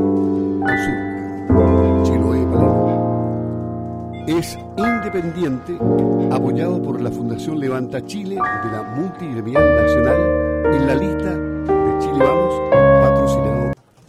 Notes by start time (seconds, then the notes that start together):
Already playing: G2 G3 F#4 A4 B4
0.62 G5 F#6
0.68 A6 B6
1.49 F2 G3
1.54 E4 A4
1.60 C5
2.53 A#2 F3
2.57 D#4 G#4
2.62 C5
4.77 F5 D#6
4.84 G#6 C7
5.80 A#2 F#3
5.85 D4 G#4
5.90 A#4
8.36 F#5 D6
8.44 G#6 A#6
9.55 D#2 D5
10.10 C5
10.64 D#3 A#4
11.68 G4
12.20 C5
12.72 C#2 C#5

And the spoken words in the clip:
al sur, digamos, Chiloé, Palena. Es independiente, apoyado por la Fundación Levanta Chile de la Multigremial Nacional en la lista de Chile Vamos, patrocinado